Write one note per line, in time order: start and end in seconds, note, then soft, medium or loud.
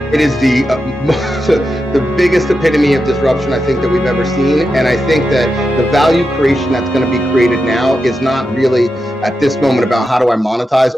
0.00 1.04 C#2 soft
0.00 0.44 G#2 soft
0.00 0.62 A#3 medium
0.00 0.63 C#4 soft
0.00 0.16 F4 soft
0.00 0.17 G#4 soft
0.00 1.07 G#4 soft
0.00 0.18 C#5 soft
0.16 0.58 F4 soft
0.16 0.58 G#4 soft
0.16 0.63 D#5 soft
0.60 1.05 G#3 soft
0.60 1.08 C#4 soft
0.60 2.86 C#5 soft
1.05 2.82 C#2 soft
1.05 2.00 A3 medium
1.05 1.98 F#4 soft
1.55 2.26 C#3 soft
1.99 2.87 G#3 medium
1.99 2.39 F#4 soft
1.99 2.45 F#4 soft
2.42 3.12 C#4 soft
2.42 2.86 G#4 soft
2.85 4.63 C#2 soft
2.85 3.76 F#3 medium
2.85 3.30 A4 soft
2.85 4.64 C#5 soft
3.31 4.04 C#3 soft
3.31 3.79 A4 soft
3.77 4.69 F#3 medium
3.77 4.19 F#4 soft
3.77 4.25 G#4 soft
4.23 4.68 C#4 soft
4.23 4.68 F#4 soft
4.67 6.45 C#2 soft
4.67 6.04 G#3 medium
4.67 5.56 F4 medium
4.67 5.60 C#5 medium
5.11 5.84 G#2 soft
5.57 5.99 F4 soft
5.57 5.99 G#4 soft
5.57 6.50 G#4 soft
5.57 6.06 C5 medium
6.02 6.51 C#4 medium
6.02 6.49 C#4 soft
6.02 6.50 C#5 soft
6.48 8.39 F#2 soft
6.48 7.92 C4 medium
6.48 8.45 F#4 soft
6.48 8.40 D#5 soft
6.94 7.71 C#3 soft
7.41 7.87 F#4 soft
7.41 7.87 A#4 soft
7.90 8.43 A#3 medium
7.90 8.42 C#4 soft
8.42 10.06 G#2 soft
8.42 10.06 G#3 medium
8.42 9.39 F4 soft
8.42 10.06 C#5 soft
8.96 9.80 G#3 soft
9.48 9.97 F4 soft
9.48 9.97 C#5 soft
10.01 10.06 C#4 soft
10.01 10.06 F#4 soft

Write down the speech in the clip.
It is the uh, the biggest epitome of disruption I think that we've ever seen, and I think that the value creation that's going to be created now is not really at this moment about how do I monetize.